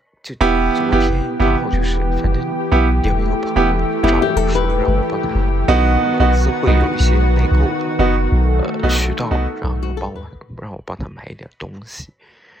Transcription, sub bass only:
0.41 E1
0.92 F#1
1.40 G1
1.73 E1
2.24 F#1
2.72 B1
3.05 E1
3.56 E1
4.04 F#1
4.36 E1
4.88 G1
5.35 F#1
5.68 B1
6.20 B1
6.67 C2
7.00 B1
7.52 C2
7.99 F#1
8.32 B1
8.83 B1
9.31 C2
9.64 B1
10.15 D#2
10.63 F#1

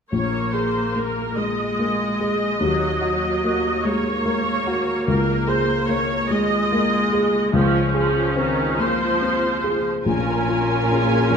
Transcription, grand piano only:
0.12 A#1
0.54 G#4
0.95 A#3
1.36 G#3
1.79 A#3
2.20 G#4
2.60 D#2
3.01 F#4
3.44 A#3
3.85 G#3
4.25 A#3
4.67 F#4
5.08 C#2
5.48 G#4
5.89 A#3
6.30 G#3
6.72 A#3
7.13 G#4
7.53 C#2
7.94 G#4
8.36 C4
8.79 A#3
9.22 C4
9.64 G#4
10.06 A#1
10.48 F4
10.91 C#4
11.31 F2

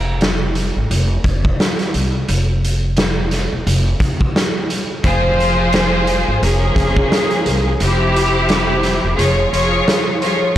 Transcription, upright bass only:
Already playing: F1
0.77 G#1
0.91 F1
1.25 F1
1.94 C2
2.29 F1
3.52 E1
3.67 F1
4.00 F1
5.04 F1
6.28 G#1
6.43 F1
6.76 F1
7.46 C2
7.81 F1
9.04 E1
9.18 F1
9.53 F1

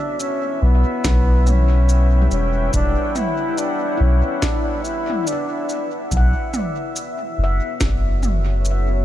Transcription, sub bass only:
0.62 B1
1.04 B1
2.31 E1
2.73 E1
4.00 B1
6.11 B1
7.38 F#1
7.81 F#1

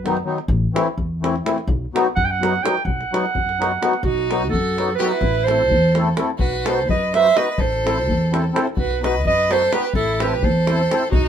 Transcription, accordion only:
0.04 D#3 F#3 B3 D#4
0.24 D#3 F#3 B3 D#4
0.73 E3 A3 C4 E4
1.21 E3 A3 C4 E4
1.45 E3 A3 C4 E4
1.93 F#3 B3 D#4 F#4
2.41 F#3 B3 D#4 F#4
2.63 F#3 B3 D#4 F#4
3.12 F#3 B3 D#4 F#4
3.59 F#3 B3 D#4 F#4
3.81 F#3 B3 D#4 F#4
4.30 F#3 B3 D#4 F#4
4.77 F#3 B3 D#4 F#4
4.99 F#3 B3 D#4 F#4
5.49 A3 C4 E4 A4
5.96 A3 C4 E4 A4
6.17 A3 C4 E4 A4
6.66 B3 D#4 F#4 B4
7.14 B3 D#4 F#4 B4
7.36 B3 D#4 F#4 B4
7.84 C4 E4 A4 C5
8.31 C4 E4 A4 C5
8.53 C4 E4 A4 C5
9.01 B3 D#4 F#4 B4
9.49 B3 D#4 F#4 B4
9.72 B3 D#4 F#4 B4
10.20 C4 E4 A4 C5
10.69 C4 E4 A4 C5
10.90 C4 E4 A4 C5

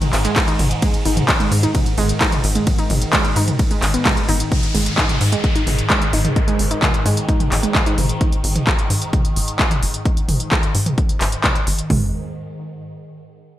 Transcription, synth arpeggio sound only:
0.25 G#3
0.48 D#4
0.82 G#3
1.05 D#4
1.40 G#3
1.63 D#4
1.98 G#3
2.21 D#4
2.55 G#3
2.79 D#4
3.13 G#3
3.36 D#4
3.71 G#3
3.94 B3
4.06 G#3
4.29 D#4
4.75 G#3
4.98 D#4
5.32 G#3
5.56 D#4
5.90 G#3
6.13 D#4
6.48 G#3
6.71 D#4
7.06 G#3
7.29 D#4
7.63 G#3
7.86 D#4
11.90 G#3

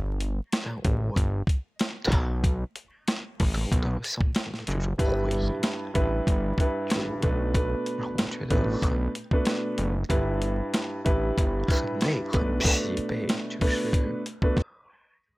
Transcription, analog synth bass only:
Already playing: G1
0.85 A1
1.17 G1
2.13 B1
3.40 A1
3.72 B1
4.68 F#1
4.99 G1
5.96 A1
6.27 G1
7.24 B1
8.51 A1
8.83 B1
9.78 F#1
10.10 G1
11.06 A1
11.38 G1
12.34 B1

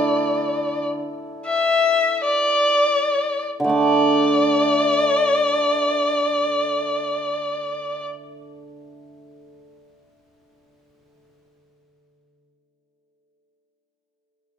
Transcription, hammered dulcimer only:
Already playing: D3 A3 D4 E4 A4
3.60 D3
3.64 A3
3.69 D4

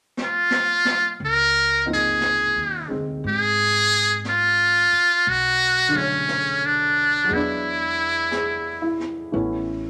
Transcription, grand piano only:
1.86 F3 A#3 C4 D#4
2.88 G#3 C4
5.89 D3 F#3
5.96 A3 C#5
7.24 F#3 G#3
7.33 B3 D4
8.31 G#4
8.82 E4
9.32 E3 A3 B3 C#4

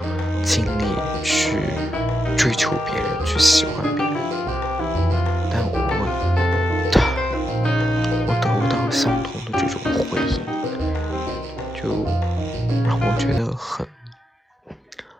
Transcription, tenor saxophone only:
0.03 D#4
0.66 F4
0.83 G4
1.30 F4
1.46 E4
1.61 C#4
1.76 D#4
1.93 E4
2.25 D#4
2.50 E4
2.57 G4
3.19 G#4
3.35 A#4
3.84 G#4
3.99 G4
4.15 E4
4.32 F4
4.48 G4
4.80 E4
5.12 F4
5.74 G4
5.91 A4
6.06 F4
6.37 A4
7.01 A#4
7.17 C5
7.34 C4
7.65 D#4
8.29 F4
8.45 G4
8.61 F4
8.88 D4
8.93 D#4
9.08 G4
9.53 G4
9.85 D#4
10.16 D#4
10.47 D#4
10.63 C4
10.95 G#3
11.12 C4
13.01 F4
13.17 C#4

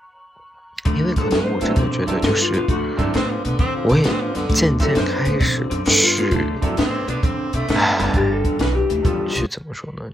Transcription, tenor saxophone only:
3.16 C4
3.31 F3
3.45 D3
3.60 C4
3.75 F3
3.91 D3
4.06 C4
4.21 F3
4.36 D3
6.79 C4
7.10 D4
7.25 C4
7.55 A3
7.70 A3

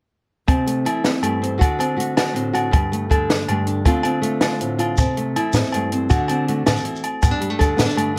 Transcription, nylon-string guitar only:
0.47 C3 C4
0.66 A3
0.85 E3 E4
1.04 C4
1.22 G2 A3
1.42 C4
1.58 D3 F#4
1.79 C4
1.96 A3 F#4
2.17 F#4
2.33 A2 C4
2.53 F#4
2.71 G2, muted nylon-string guitar stroke
2.92 A3
3.10 D3 A4
3.29 D4
3.48 G2 A3
3.67 D4
3.85 D3 A3 C4 F4
4.04 C4
4.21 A3 F4
4.42 F4
4.60 A2 C4
4.79 F4
4.98 C3 C4
5.17 A3
5.36 E3 E4
5.54 C4
5.73 G2 A3
5.92 C4
6.10 D3 F#4
6.29 C4
6.49 A3 F#4
6.66 D3
6.84 E3
7.23 G2 B3
7.31 D4
7.40 G3
7.50 A3
7.58 D3 A4
7.77 B3
7.86 D4
7.95 G2 A3

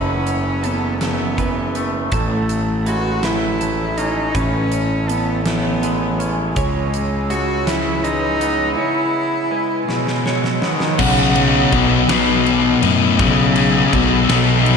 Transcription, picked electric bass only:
Already playing: F#1
2.12 A1
4.35 A1
6.56 C#2
10.99 B1
11.72 B1
12.09 B1
12.83 F#2
13.19 B1
13.93 B1
14.29 B1

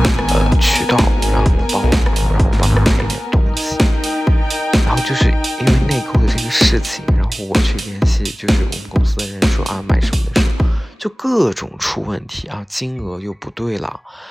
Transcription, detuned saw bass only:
Already playing: B1
0.19 G#1
0.99 G#1
1.46 D#1
1.83 B1
2.06 G#1
2.30 G#1
2.40 G#1
2.86 G#1

